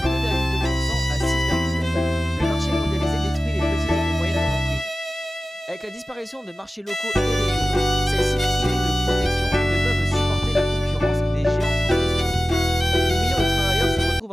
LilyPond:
<<
  \new Staff \with { instrumentName = "Violin" } { \time 4/4 \key g \major \tempo 4 = 101 a''4 b''4 b''4 c''4 | d''4 fis''8 e''2~ e''8~ | e''2. r8 e''8 | d''8 fis''8 fis''8 g''8 fis''8 fis''4 g''8 |
e''4 d''2 r8 e''8 | d''8 fis''8 fis''8 g''8 fis''8 g''4 g''8 | }
  \new Staff \with { instrumentName = "Ukulele" } { \time 4/4 \key g \major <c' e' g' c''>8 <c' e' g' c''>8 <c' e' g' c''>4 <c' e' g' c''>8 <c' e' g' c''>8. <c' e' g' c''>8. | <d' e' a' d''>8 <d' e' a' d''>8 <d' e' a' d''>4 <d' e' a' d''>8 <d' e' a' d''>8. <d' e' a' d''>8. | r1 | <d' fis' g' b'>4 <d' fis' g' b'>8. <d' fis' g' b'>8. <d' fis' g' b'>8. <d' fis' g' b'>8. |
<d' fis' a' d''>4 <d' fis' a' d''>8. <d' fis' a' d''>8. <d' fis' a' d''>8. <d' fis' a' d''>8. | <e' fis' g' b'>4 <e' fis' g' b'>8. <e' fis' g' b'>8. <e' g' b'>8. <e' fis' g' b'>8. | }
  \new Staff \with { instrumentName = "Fingered electric bass" } { \clef bass \time 4/4 \key g \major c,4. c,4 e,4. | d,8. d,4.~ d,16 e,4 c,8 | r1 | g,,8. g,,4.~ g,,16 b,,4 e,,8 |
fis,,4. fis,,4 a,,4. | e,,8. e,,4.~ e,,16 fis,,4 e,,8 | }
>>